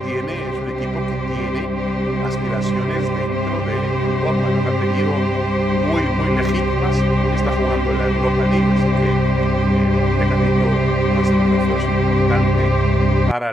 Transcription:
Already playing: synth drone C2 G2, cello section C3 G3 G4 C5
10.27 synth drone C2 G2

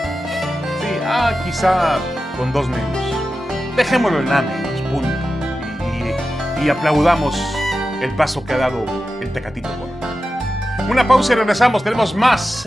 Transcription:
Already playing: five-string banjo A#3 D4
0.04 upright bass F2, steel-string acoustic guitar F2, five-string banjo D3, resonator guitar played with a steel bar F5, fiddle F5
0.25 five-string banjo A#3, fiddle E5, resonator guitar played with a steel bar E5
0.41 steel-string acoustic guitar D3 A#3 D4 F4, mandolin A#3 F4 D5 A#5, five-string banjo D4, resonator guitar played with a steel bar D5, fiddle D5
0.63 five-string banjo G4, resonator guitar played with a steel bar C5, fiddle C5
0.80 steel-string acoustic guitar D3 A#3 D4 F4, mandolin A#3 F4 D5 A#5, five-string banjo D4, fiddle D5, resonator guitar played with a steel bar D5
1.01 five-string banjo A#3, resonator guitar played with a steel bar E5, fiddle E5
1.19 upright bass F1, steel-string acoustic guitar F2, five-string banjo A3, fiddle F5, resonator guitar played with a steel bar F5
1.40 five-string banjo F4
1.57 steel-string acoustic guitar F3 A3 C4 F4, five-string banjo A3, mandolin C4 F4 C5 A5
1.78 five-string banjo C4, fiddle D5, resonator guitar played with a steel bar D5
1.96 steel-string acoustic guitar F3 A3 C4 F4, mandolin C4 F4 C5 A5, five-string banjo F4, fiddle C5, resonator guitar played with a steel bar C5
2.17 five-string banjo G4, fiddle A#4, resonator guitar played with a steel bar A#4
2.34 upright bass C2, steel-string acoustic guitar C3, five-string banjo F4, fiddle A4, resonator guitar played with a steel bar A4
2.56 fiddle F4, resonator guitar played with a steel bar F4
2.72 steel-string acoustic guitar F3 A3 C4 F4, five-string banjo A3, mandolin C4 F4 C5 A5, fiddle E4, resonator guitar played with a steel bar E4
2.93 five-string banjo C4, steel-string acoustic guitar C4 F4, fiddle G4, resonator guitar played with a steel bar G4
3.10 steel-string acoustic guitar F3 A3 C4 F4, mandolin C4 F4 C5 A5, five-string banjo F4, fiddle A4, resonator guitar played with a steel bar A4
3.32 five-string banjo A3, steel-string acoustic guitar C4 F4, fiddle F4, resonator guitar played with a steel bar F4
3.49 upright bass E1, steel-string acoustic guitar E2, five-string banjo G3, fiddle G4, resonator guitar played with a steel bar G4
3.71 fiddle F4, resonator guitar played with a steel bar F4
3.88 steel-string acoustic guitar E3 G3 C4 E4, five-string banjo G3, mandolin C4 E4 C5 G5, resonator guitar played with a steel bar E4, fiddle E4
4.09 five-string banjo C4, resonator guitar played with a steel bar D4, fiddle D4
4.26 steel-string acoustic guitar E3 G3 C4 E4, five-string banjo G3, mandolin C4 E4 C5 G5, fiddle E4, resonator guitar played with a steel bar E4
4.47 five-string banjo C4, fiddle G4, resonator guitar played with a steel bar G4
4.64 upright bass C2, steel-string acoustic guitar C3, five-string banjo G3
4.85 five-string banjo E4
5.02 steel-string acoustic guitar E3 G3 C4 E4, five-string banjo G3, mandolin C4 E4 C5 G5
5.24 five-string banjo C4
5.41 steel-string acoustic guitar E2, mandolin C4 E4 C5 G5, five-string banjo E4
5.62 five-string banjo G4
5.79 upright bass F1, steel-string acoustic guitar F2, five-string banjo F3, resonator guitar played with a steel bar C5, fiddle C5
6.01 five-string banjo A3, resonator guitar played with a steel bar C#5, fiddle C#5
6.17 steel-string acoustic guitar F3 A3 C4 F4, mandolin C4 F4 C5 A5, five-string banjo F4, resonator guitar played with a steel bar D5, fiddle D5
6.39 five-string banjo G4, fiddle E5, resonator guitar played with a steel bar E5
6.56 steel-string acoustic guitar F3 A3 C4 F4, mandolin C4 F4 C5 A5, five-string banjo F4, fiddle F5, resonator guitar played with a steel bar F5
6.77 five-string banjo A3, steel-string acoustic guitar C4 F4, fiddle A5, resonator guitar played with a steel bar A5
6.94 upright bass G1, steel-string acoustic guitar G2, five-string banjo G3, fiddle G5, resonator guitar played with a steel bar G5
7.16 five-string banjo D4, resonator guitar played with a steel bar A5, fiddle A5
7.33 steel-string acoustic guitar G3 A#3 D4 G4, five-string banjo G3, mandolin A#3 G4 D5 G5, resonator guitar played with a steel bar A#5, fiddle A#5
7.53 five-string banjo D4, fiddle B5, resonator guitar played with a steel bar B5
7.71 steel-string acoustic guitar G3 A#3 D4 G4, mandolin A#3 G4 D5 G5, five-string banjo D4, resonator guitar played with a steel bar A#5, fiddle A#5
7.92 steel-string acoustic guitar D4 G4, five-string banjo G4
8.10 upright bass G1, steel-string acoustic guitar G2
8.48 steel-string acoustic guitar G3 A#3 D4 G4, five-string banjo G3 D4, mandolin E5
8.69 mandolin C#5
8.87 steel-string acoustic guitar G3 A#3 D4 G4, five-string banjo G3 D4, mandolin D5
9.07 mandolin F5
9.25 upright bass F1, steel-string acoustic guitar F2
9.63 steel-string acoustic guitar F3 A3 C4 F4, five-string banjo A3 C4 F4
9.84 steel-string acoustic guitar C4 F4
10.01 steel-string acoustic guitar F3 A3 C4 F4, five-string banjo A3 C4 F4, mandolin F5
10.23 mandolin G5
10.40 upright bass G1, steel-string acoustic guitar G2, mandolin A5
10.62 mandolin G5
10.78 steel-string acoustic guitar G3 A#3 D4 G4, five-string banjo G3 D4, mandolin F5
11.00 mandolin E5
11.16 steel-string acoustic guitar G3 A#3 D4 G4, five-string banjo G3 D4, mandolin D5
11.38 mandolin F5
11.54 upright bass F1, steel-string acoustic guitar F2
11.93 upright bass A#1, steel-string acoustic guitar E2, five-string banjo A3 C4 F4
12.31 upright bass A1, steel-string acoustic guitar F2, five-string banjo A3 C4 F4
12.53 mandolin C#5

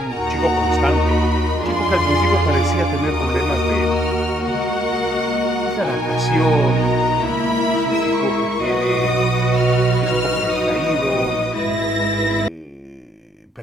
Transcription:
Already playing: viola section A#4, violin section A#5
0.10 double bass section D#2, viola section D#4 F#4, cello section F#4, violin section A#4 F#5 A#5
0.85 violin section D#5
1.08 violin section B5
1.57 double bass section F2, viola section D4 F4, cello section F4, violin section G#4 D5 C6
2.55 violin section D6
3.01 double bass section D#2, viola section A#3 F#4, cello section F#4, violin section A#4 D#5 D#6
3.96 violin section F6
4.43 double bass section C#2, viola section A#3 F#4, violin section A#4 D#5 F#5
5.82 double bass section B1, viola section B3 F#4, cello section D#4, violin section A#4 D#5 G#5
6.77 violin section A#5
7.21 double bass section C#2, viola section A#3 E4, cello section E4, violin section A#4 E5 B5
7.93 viola section G#3, violin section E6
8.15 violin section C#6
8.60 double bass section B1, viola section F#3 F#4, cello section F#4, violin section B4 D#5 D#6
9.56 violin section F6
10.01 double bass section A#1, cello section D#4, violin section F6
10.53 violin section D#6
11.53 double bass section G#1, viola section G#3 E4, cello section E4, violin section B4 E5 A#6

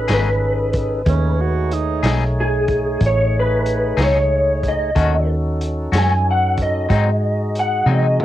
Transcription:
Already playing: tonewheel organ C#4 D#4 G#4 A4
0.08 fingered electric bass G#1, clean electric guitar B2 A3 D#4 G#4, snare, closed hi-hat
0.13 clean electric guitar B4
0.73 kick, closed hi-hat
1.05 fingered electric bass D#2, tonewheel organ A3 D#4 G#4 C#5, tenor saxophone C#4, kick, closed hi-hat
1.41 tenor saxophone F#4
1.71 tenor saxophone D#4, closed hi-hat
2.03 fingered electric bass B1, clean electric guitar B2 A3 D#4 G#4, snare, closed hi-hat
2.40 clean electric guitar G#4
2.68 kick, closed hi-hat
3.01 fingered electric bass A1, kick, closed hi-hat
3.06 clean electric guitar C#5
3.39 clean electric guitar B4
3.66 closed hi-hat
3.97 fingered electric bass C#2, clean electric guitar B2 A3 D#4 G#4, snare, closed hi-hat
4.03 clean electric guitar C#5
4.63 kick, closed hi-hat
4.69 clean electric guitar D#5
4.95 fingered electric bass D#2, clean electric guitar D#3 A3 C#4 F#4, tonewheel organ C#4 D#4 F#4 A4, kick, closed hi-hat
5.61 closed hi-hat
5.92 fingered electric bass F#2, clean electric guitar D#3 A3 C#4 F#4, snare, closed hi-hat
5.98 clean electric guitar G#5
6.30 clean electric guitar F#5
6.57 kick, closed hi-hat
6.62 clean electric guitar D#5
6.89 clean electric guitar G#2 F#3 C4 D#4, fingered electric bass G#2, tonewheel organ G#3 D#4 F#4 G#4, kick, closed hi-hat
7.55 closed hi-hat
7.59 clean electric guitar F#5
7.86 clean electric guitar G#2 F#3 C4 D#4, fingered electric bass C3, high tom
7.92 clean electric guitar D#5
8.20 mid tom

